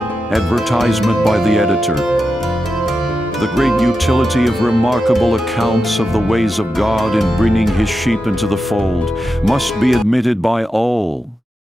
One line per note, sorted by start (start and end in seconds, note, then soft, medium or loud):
0.00 0.24 A3 soft
0.00 0.31 C4 medium
0.00 0.31 G#4 loud
0.09 0.47 E4 soft
0.09 0.47 A4 soft
0.09 0.47 C5 medium
0.32 0.66 E2 loud
0.32 0.78 E3 medium
0.32 0.56 A4 medium
0.32 0.57 E5 loud
0.56 0.93 E4 medium
0.56 0.78 E4 medium
0.56 0.94 A4 soft
0.56 0.94 C5 medium
0.56 0.80 C5 medium
0.80 1.12 A1 loud
0.80 1.24 A3 medium
0.80 1.01 E4 medium
0.80 1.03 B4 loud
1.02 1.21 E4 soft
1.02 1.24 E4 medium
1.02 1.21 A4 soft
1.02 1.21 C5 medium
1.02 1.24 C5 medium
1.25 1.42 F1 loud
1.25 1.70 F3 medium
1.25 1.91 F4 medium
1.25 1.91 D5 loud
1.47 1.69 F4 soft
1.47 1.70 A4 soft
1.47 1.70 C5 medium
1.70 2.08 F4 soft
1.70 2.08 A4 soft
1.70 2.08 C5 medium
1.94 2.27 C2 loud
1.94 2.39 C3 medium
1.94 2.16 F4 medium
1.94 2.17 C5 medium
2.17 2.39 D4 medium
2.17 2.54 F4 medium
2.17 2.54 A4 soft
2.17 2.42 B4 medium
2.17 2.54 C5 medium
2.40 2.73 F1 loud
2.40 2.85 F3 medium
2.40 2.62 F4 medium
2.40 2.63 B4 loud
2.63 2.85 E4 medium
2.63 2.82 F4 medium
2.63 2.82 A4 soft
2.63 2.82 C5 medium
2.63 2.86 C5 medium
2.86 3.02 D2 medium
2.86 3.30 D3 medium
2.86 3.29 F4 medium
2.86 3.30 D5 loud
3.08 3.30 D4 medium
3.08 3.31 F4 soft
3.08 3.31 A4 medium
3.31 3.68 D4 soft
3.31 3.54 D4 medium
3.31 3.69 F4 soft
3.31 3.69 A4 medium
3.31 3.56 B4 medium
3.54 3.87 A1 medium
3.54 3.99 A3 medium
3.54 3.77 F4 medium
3.54 3.78 C5 medium
3.77 4.14 D4 medium
3.77 4.14 F4 soft
3.77 3.93 F4 medium
3.77 4.14 A4 medium
3.77 3.93 D5 medium
3.94 3.99 F4 medium
3.94 4.00 D5 medium
4.00 4.33 E2 loud
4.00 4.44 D3 medium
4.00 4.22 F4 medium
4.00 4.23 C5 medium
4.23 4.42 D4 soft
4.23 4.45 D4 medium
4.23 4.42 F4 soft
4.23 4.42 A4 medium
4.23 4.45 B4 medium
4.46 4.62 A1 medium
4.46 4.90 A3 medium
4.46 4.89 C4 medium
4.46 4.89 A4 loud
4.70 4.90 E4 medium
4.70 4.90 A4 soft
4.70 4.91 C5 medium
4.91 5.28 E4 medium
4.91 5.14 E4 medium
4.91 5.28 A4 soft
4.91 5.13 C5 medium
4.91 5.29 C5 medium
5.15 5.47 E2 loud
5.15 5.59 E3 medium
5.15 5.37 C4 medium
5.15 5.36 A4 medium
5.38 5.60 B3 medium
5.38 5.74 E4 medium
5.38 5.59 G#4 medium
5.38 5.74 A4 soft
5.38 5.75 C5 medium
5.60 5.93 A1 loud
5.60 6.05 A3 medium
5.60 5.82 C4 medium
5.60 5.82 A4 medium
5.84 6.71 A3 medium
5.84 6.02 E4 medium
5.84 6.71 F4 medium
5.84 6.02 A4 soft
5.84 6.02 C5 medium
6.06 6.22 F1 medium
6.06 6.50 F3 medium
6.28 6.50 F4 medium
6.28 6.50 A4 soft
6.28 6.51 C5 medium
6.51 6.88 F4 soft
6.51 6.88 A4 soft
6.51 6.88 C5 medium
6.75 7.07 C2 medium
6.75 7.19 C3 medium
6.75 6.96 A3 medium
6.75 6.96 E4 medium
6.97 7.18 E4 medium
6.97 7.33 F4 medium
6.97 7.33 A4 soft
6.97 7.34 C5 medium
6.97 7.19 C5 medium
7.20 7.52 F1 loud
7.20 7.64 F3 medium
7.20 7.63 C4 medium
7.20 7.63 A4 medium
7.43 7.61 F4 soft
7.43 7.61 A4 soft
7.43 7.61 C5 medium
7.66 7.81 E1 medium
7.66 8.10 E3 medium
7.66 8.75 G#3 medium
7.66 8.76 E4 medium
7.88 8.09 E4 soft
7.88 8.10 G#4 soft
7.88 8.11 B4 medium
8.11 8.47 E4 soft
8.11 8.47 G#4 soft
8.11 8.48 B4 medium
8.33 8.65 B1 medium
8.33 8.77 B2 medium
8.56 8.92 E4 soft
8.56 8.93 G#4 soft
8.56 8.93 B4 medium
8.79 9.11 E1 loud
8.79 9.23 E3 medium
9.01 9.19 E4 medium
9.01 9.19 G#4 soft
9.01 9.20 B4 medium
9.25 9.40 E1 loud
9.25 9.68 E3 medium
9.46 9.68 A3 medium
9.46 9.67 E4 medium
9.46 9.68 F4 medium
9.46 9.68 G#4 soft
9.46 9.68 B4 medium
9.69 9.91 G#3 medium
9.69 10.02 E4 soft
9.69 9.93 E4 medium
9.69 10.02 G#4 soft
9.69 10.02 B4 medium
9.92 10.02 B1 medium
9.92 10.02 B2 medium
9.92 10.02 B3 medium
9.92 10.02 G#4 loud